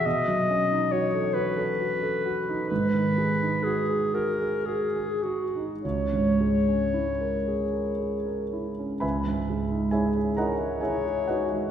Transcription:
<<
  \new Staff \with { instrumentName = "Clarinet" } { \time 6/8 \key cis \dorian \tempo 4. = 43 dis''4 cis''8 b'4. | b'4 gis'8 ais'8 gis'8 fis'8 | cis''2~ cis''8 r8 | r4. cis''4. | }
  \new Staff \with { instrumentName = "Grand piano" } { \time 6/8 \key cis \dorian << { r2. | r2. | r2. | <b' e'' gis'' b''>4 <gis' cis'' e'' gis''>8 <ais' dis'' fis'' ais''>8 <gis' cis'' e'' gis''>8 <fis' b' dis'' fis''>8 | } \\ { b,16 fis16 cis'16 dis'16 fis'16 a'16 fis'16 a'16 fis'16 a'16 fis'16 dis'16 | gis,16 dis16 gis16 dis'16 fis'16 gis'16 fis'16 gis'16 fis'16 gis'16 fis'16 dis'16 | cis,16 gis,16 gis16 cis'16 e'16 ais'16 gis'16 ais'16 gis'16 ais'16 e'16 cis'16 | cis,16 gis,16 gis16 dis'16 e'16 gis'16 e'16 gis'16 e'16 gis'16 dis'16 gis16 | } >> }
>>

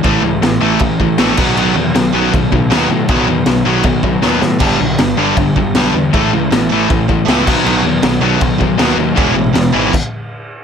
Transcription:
<<
  \new Staff \with { instrumentName = "Distorted electric guitar" } { \clef bass \time 4/4 \key b \mixolydian \tempo 4 = 158 <a, e a>8 <a, e>8 <a, e>8 <a, e a>8 <a, e>8 <a, e>8 <a, e a>8 <b, dis fis>8 | <b, dis fis>8 <b, dis>8 <b, dis>8 <b, dis fis>8 <b, dis>8 <b, dis>8 <b, dis fis>8 <b, dis>8 | <b, dis fis>8 <b, dis>8 <b, dis>8 <b, dis fis>8 <b, dis>8 <b, dis>8 <b, dis fis>8 <b, dis>8 | <g, d g>8 <g, d>8 <g, d>8 <g, d g>8 <g, d>8 <g, d>8 <g, d g>8 <g, d>8 |
<a, e a>8 <a, e>8 <a, e>8 <a, e a>8 <a, e>8 <a, e>8 <a, e a>8 <b, dis fis>8 | <b, dis fis>8 <b, dis>8 <b, dis>8 <b, dis fis>8 <b, dis>8 <b, dis>8 <b, dis fis>8 <b, dis>8 | <e gis b>8 <e gis>8 <e gis>8 <e gis b>8 r2 | }
  \new Staff \with { instrumentName = "Distorted electric guitar" } { \clef bass \time 4/4 \key b \mixolydian <a, e a>8 <a, e>8 <a, e>8 <a, e a>8 <a, e>8 <a, e>8 <a, e a>8 <b, fis b>8 | <b, fis b>8 <b, fis>8 <b, fis>8 <b, fis b>8 <b, fis>8 <b, fis>8 <b, fis b>8 <b, fis>8 | <b, fis b>8 <b, fis>8 <b, fis>8 <b, fis b>8 <b, fis>8 <b, fis>8 <b, fis b>8 <b, fis>8 | <g, d g>8 <g, d>8 <g, d>8 <g, d g>8 <g, d>8 <g, d>8 <g, d g>8 <g, d>8 |
<a, e a>8 <a, e>8 <a, e>8 <a, e a>8 <a, e>8 <a, e>8 <a, e a>8 <b, fis b>8 | <b, fis b>8 <b, fis>8 <b, fis>8 <b, fis b>8 <b, fis>8 <b, fis>8 <b, fis b>8 <b, fis>8 | <e, b, e>8 <e, b,>8 <e, b,>8 <e, b, e>8 r2 | }
  \new Staff \with { instrumentName = "Picked electric bass" } { \clef bass \time 4/4 \key b \mixolydian a,,8 cis,8 a,,8 a,,8 a,,8 a,,8 bes,,8 b,,8 | b,,8 e,8 b,,8 b,,8 b,,8 b,,8 dis,8 a,8 | b,,8 e,8 b,,8 b,,8 b,,8 b,,8 dis,8 a,8 | g,,8 b,,8 g,,8 g,,8 g,,8 g,,8 b,,8 e,8 |
a,,8 cis,8 a,,8 a,,8 a,,8 a,,8 cis,8 b,,8 | b,,8 e,8 b,,8 b,,8 b,,8 b,,8 dis,8 dis,8 | e,,8 a,,8 e,,8 gis,,8 r2 | }
  \new DrumStaff \with { instrumentName = "Drums" } \drummode { \time 4/4 <cymc bd>4 <cymc sn>4 <cymc bd>8 bd8 <cymc sn>8 <cymc bd>8 | cymc4 <cymc sn>4 <cymc bd>8 bd8 <cymc sn>4 | <cymc bd>4 <cymc sn>4 <cymc bd>8 bd8 sn8 sn8 | <cymc bd>4 <cymc sn>4 <cymc bd>8 bd8 <cymc sn>4 |
<cymc bd>4 <cymc sn>4 <cymc bd>8 bd8 <cymc sn>8 <cymc bd>8 | cymc4 <cymc sn>4 <cymc bd>8 bd8 <cymc sn>4 | <cymc bd>4 <cymc sn>4 <cymc bd>4 r4 | }
>>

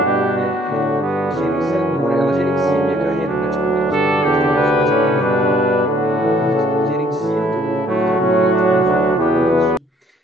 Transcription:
<<
  \new Staff \with { instrumentName = "Cornet" } { \time 3/4 \key g \lydian \tempo 4 = 92 r2. | r2. | \key d \major d''4 b'4 b'4 | a'2 a'4 |
fis'2 g'8 b'8 | }
  \new Staff \with { instrumentName = "Trumpet" } { \time 3/4 \key g \lydian g'8 fis'4 b8 cis'4 | cis'2 d'4 | \key d \major a'8 g'4 cis'8 d'4 | fis'4. r8 e'4 |
a8 cis'8 d'8 d'8 b4 | }
  \new Staff \with { instrumentName = "Euphonium" } { \clef bass \time 3/4 \key g \lydian b,4 d4 e4 | cis4 d8 e8 fis4 | \key d \major d2 b,4 | d8 e8 cis8 d8 e8 cis8 |
fis2 e4 | }
  \new Staff \with { instrumentName = "Bass trombone" } { \clef bass \time 3/4 \key g \lydian g,4 a,8 g,8 e,8 fis,8 | ais,8 fis,4 cis,8 d,4 | \key d \major g,8 e,8 d,8 a,8 g,4 | a,4. r8 a,4 |
a,8 a,4 d,8 e,4 | }
>>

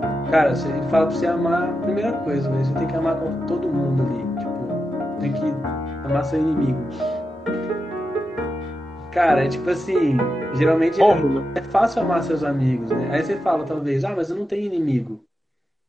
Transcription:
\new Staff \with { instrumentName = "Felt piano" } { \time 3/4 \key ees \minor \tempo 4 = 66 << { \tuplet 3/2 { f''8 ees''8 ees'8 f'8 ees'8 f''8 ees''8 f''8 ees''8 } | \tuplet 3/2 { f''8 ees''8 ees'8 f'8 ees'8 f''8 ees''8 f''8 ees''8 } | r8 des''4 ees''8 bes'16 aes'16 ges'16 aes'16 | bes'4 ges'8. aes'16 ces''16 bes'16 aes'8 |
bes'2 aes'4 | } \\ { des,16 <des' ees'>16 f16 <des' ees'>16 aes,16 <des' ees'>16 f16 <des' ees'>16 aes,16 <des' ees'>16 f16 <des' ees'>16 | des,16 <des' ees'>16 aes,16 <des' ees'>16 f16 <des' ees'>16 aes,16 <des' ees'>16 f16 <des' ees'>16 aes,16 <des' ees'>16 | ees,4 <ges bes ees'>4 <ges bes ees'>4 | ees,4 <ges bes ees'>4 <ges bes ees'>4 |
des,4 <f des' ees'>4 <f des' ees'>4 | } >> }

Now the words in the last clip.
cara, ele fala pra você amar, primeira coisa, velho, você tem que amar todo mundo ali. Tipo, tem que amar seu inimigo. Cara, é tipo assim, geralmente Como, né? é fácil amar seus amigos, né? Aí você fala, talvez, ah, mas eu não tenho inimigo.